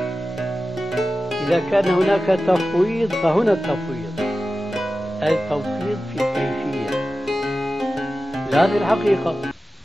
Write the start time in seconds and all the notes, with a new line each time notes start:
Already playing: B2 F#3 D#4 F#4 B4
0.38 B2
0.77 F#4
0.92 B2
0.97 A4
1.31 G#4
1.47 C#3
1.52 A4
1.84 D#3 C#5
2.01 E3 G#3 D#4 E4 G#4
2.38 E4
2.56 E3 B4
3.10 E3 C#5
3.47 D#4
3.64 E3
4.18 G#2 G#3 C4 F#4 G#4
4.73 G#2 B4
5.26 G#2 C5
5.64 C4
5.81 A#2
6.18 C3 C5
6.35 C#3 G#3 C4 F4
6.73 G#4
6.88 C#3
6.92 C5
7.28 G#4
7.43 C#3
7.80 C4
7.97 C#3
8.34 C3
8.52 A#2 A#3 C#4 F4 G#4
8.89 F4
9.07 C3
9.43 C#3